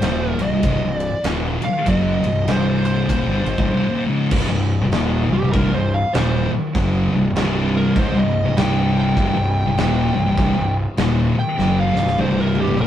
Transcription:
Already playing: lead electric guitar C5
0.01 fingered electric bass D#1, distorted electric guitar D#2 A#2 D#3, snare, ride
0.31 lead electric guitar A#4
0.37 fingered electric bass C1, distorted electric guitar C2 G2, ride
0.43 lead electric guitar D#5
0.50 fingered electric bass C1, distorted electric guitar C2 G2
0.63 fingered electric bass C1, distorted electric guitar C2 G2, kick, ride
0.81 fingered electric bass C1, distorted electric guitar C2 G2
0.97 lead electric guitar D5, ride
1.24 fingered electric bass D#1, distorted electric guitar D#2 A#2 D#3, snare, ride
1.62 lead electric guitar F5, muted fingered electric bass stroke, muted distorted electric guitar stroke, ride
1.86 fingered electric bass F#1, distorted electric guitar F#2 C#3 F#3, lead electric guitar D#5, kick, ride
2.22 fingered electric bass C1, distorted electric guitar C2 G2, ride
2.47 fingered electric bass C1, distorted electric guitar C2 G2 C3, lead electric guitar C5, snare, ride
2.85 lead electric guitar C5, ride
3.09 fingered electric bass D#1, distorted electric guitar D#2 A#2, kick, ride
3.27 fingered electric bass G1, distorted electric guitar G2 D3
3.45 fingered electric bass G#1, distorted electric guitar G#2 D#3, ride
3.58 fingered electric bass C#1, distorted electric guitar C#2 G#2, kick, snare
3.70 distorted electric guitar C2 G2
3.88 distorted electric guitar D#2 A#2
4.08 distorted electric guitar C#2 G#2 C#3
4.31 fingered electric bass C1, distorted electric guitar C2 G2, kick, crash
4.48 fingered electric bass C1, distorted electric guitar C2 G2
4.81 fingered electric bass C1, distorted electric guitar C2 G2
4.91 fingered electric bass D#1, distorted electric guitar D#2 A#2 D#3, snare, crash
5.29 fingered electric bass C1, distorted electric guitar C2 G2
5.33 lead electric guitar G4
5.41 fingered electric bass C1, distorted electric guitar C2 G2
5.53 fingered electric bass C1, distorted electric guitar C2 G2, lead electric guitar A#4, kick, crash
5.71 fingered electric bass C1, distorted electric guitar C2 G2, lead electric guitar C5
5.94 lead electric guitar F5
6.13 fingered electric bass D#1, distorted electric guitar D#2 A#2 D#3, lead electric guitar C5, snare, crash
6.51 muted fingered electric bass stroke, muted distorted electric guitar stroke
6.75 fingered electric bass F#1, distorted electric guitar F#2 C#3 F#3, kick, crash
7.11 fingered electric bass C1, distorted electric guitar C2 G2
7.34 fingered electric bass C1, distorted electric guitar C2 G2 C3, snare, crash
7.77 lead electric guitar A#4
7.96 fingered electric bass C#1, distorted electric guitar C#2 G#2, lead electric guitar C5, kick, crash
8.13 fingered electric bass C1, distorted electric guitar C2 G2
8.19 lead electric guitar D#5
8.44 fingered electric bass C1, distorted electric guitar C2 G2
8.56 fingered electric bass C1, distorted electric guitar C2 G2 C3, lead electric guitar G5, snare, crash
8.99 lead electric guitar G5
9.16 fingered electric bass C1, distorted electric guitar C2 G2, kick, crash
9.35 fingered electric bass C1, distorted electric guitar C2 G2
9.67 fingered electric bass C1, distorted electric guitar C2 G2
9.78 fingered electric bass D#1, distorted electric guitar D#2 A#2 D#3, snare, crash
10.15 fingered electric bass C1, distorted electric guitar C2 G2
10.27 fingered electric bass C1, distorted electric guitar C2 G2
10.37 fingered electric bass C1, distorted electric guitar C2 G2, kick, crash
10.57 fingered electric bass C1, distorted electric guitar C2 G2
10.97 fingered electric bass D#1, distorted electric guitar D#2 A#2 D#3, snare, crash
11.35 lead electric guitar G5, muted distorted electric guitar stroke, muted fingered electric bass stroke
11.58 fingered electric bass F#1, distorted electric guitar F#2 C#3 F#3, snare
11.80 lead electric guitar F5
11.94 fingered electric bass C1, distorted electric guitar C2 G2, snare
12.07 snare
12.18 fingered electric bass C1, distorted electric guitar C2 G2 C3, lead electric guitar C5, high tom
12.40 lead electric guitar A#4
12.55 high tom
12.60 lead electric guitar G4
12.67 mid tom
12.78 fingered electric bass D#1, distorted electric guitar D#2 A#2, lead electric guitar A#4, mid tom

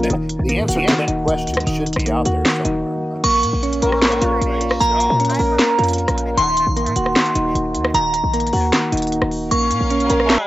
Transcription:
Already playing: tine electric piano F3 A#3 C#4 F4
0.03 closed hi-hat
0.10 808-style bass D#1, synth keys D#3, closed hi-hat
0.29 closed hi-hat
0.39 808-style bass A#1
0.49 synth keys A#3, closed hi-hat
0.59 808-style bass A#2
0.68 808-style bass D#1, synth keys F#4, closed hi-hat
0.88 synth keys D#3, snare, clap, closed hi-hat
1.08 808-style bass D#1, synth keys D#4, closed hi-hat
1.28 808-style bass D#1, closed hi-hat
1.47 808-style bass D#2, closed hi-hat
1.54 cross-stick, closed hi-hat
1.60 closed hi-hat
1.67 808-style bass D#1, synth keys D#3, closed hi-hat
1.86 closed hi-hat, open hi-hat
1.93 808-style bass A#1, cross-stick, closed hi-hat
1.99 closed hi-hat
2.06 synth keys A#3, closed hi-hat
2.25 808-style bass D#2, synth keys F#4, closed hi-hat
2.45 synth keys D#3, snare, clap, closed hi-hat
2.65 808-style bass D#1, synth keys D#4, closed hi-hat
3.24 808-style bass A#1, synth keys A#3, synth bell C#6, closed hi-hat, crash
3.43 808-style bass A#2, closed hi-hat
3.53 808-style bass A#1
3.63 synth keys C#4, closed hi-hat
3.73 closed hi-hat
3.82 808-style bass A#1, synth keys A#4, closed hi-hat
3.92 cross-stick
4.02 synth keys A#3, snare, clap, closed hi-hat
4.12 closed hi-hat
4.22 808-style bass A#1, synth keys F4, closed hi-hat
4.41 808-style bass A#1, closed hi-hat
4.61 closed hi-hat
4.71 cross-stick
4.80 808-style bass A#1, synth keys A#3, synth bell A#5, closed hi-hat
5.00 closed hi-hat
5.10 808-style bass A#2
5.20 synth keys C#4, closed hi-hat
5.25 closed hi-hat
5.30 closed hi-hat
5.34 closed hi-hat
5.39 808-style bass A#1, synth keys A#4, open hi-hat
5.59 synth keys A#3, snare, clap, closed hi-hat
5.79 808-style bass F2, synth keys F4, closed hi-hat
5.83 closed hi-hat
5.88 closed hi-hat
5.93 closed hi-hat
5.98 closed hi-hat
6.08 808-style bass A#1, cross-stick, closed hi-hat
6.18 closed hi-hat
6.37 808-style bass D#1, synth keys D#3, synth bell C6, closed hi-hat
6.57 closed hi-hat
6.67 808-style bass A#1
6.77 synth keys A#3, closed hi-hat
6.86 808-style bass A#2, closed hi-hat
6.96 808-style bass D#1, synth keys F#4, closed hi-hat
7.06 cross-stick
7.16 synth keys D#3, snare, clap, closed hi-hat
7.26 closed hi-hat
7.35 808-style bass D#1, synth keys D#4, closed hi-hat
7.55 808-style bass D#1, closed hi-hat
7.75 808-style bass D#2, closed hi-hat
7.85 cross-stick
7.94 808-style bass D#1, synth keys D#3, synth bell A#5, closed hi-hat
8.14 closed hi-hat
8.24 808-style bass A#1
8.33 synth keys A#3, closed hi-hat
8.40 closed hi-hat
8.47 closed hi-hat
8.53 808-style bass D#2, synth keys F#4, open hi-hat
8.73 synth keys D#3, snare, clap, closed hi-hat
8.92 808-style bass D#1, synth keys D#4, closed hi-hat
8.97 closed hi-hat
9.02 closed hi-hat
9.07 closed hi-hat
9.12 closed hi-hat
9.22 808-style bass D#1, cross-stick
9.31 open hi-hat
9.51 808-style bass A#1, synth keys A#3, string section C#4 A#4 F5, synth bell C#6, closed hi-hat
9.71 808-style bass A#2, closed hi-hat
9.81 808-style bass A#1
9.90 synth keys C#4, closed hi-hat
10.00 closed hi-hat
10.10 808-style bass A#1, synth keys A#4, closed hi-hat
10.20 cross-stick
10.30 synth keys A#3, snare, clap, closed hi-hat

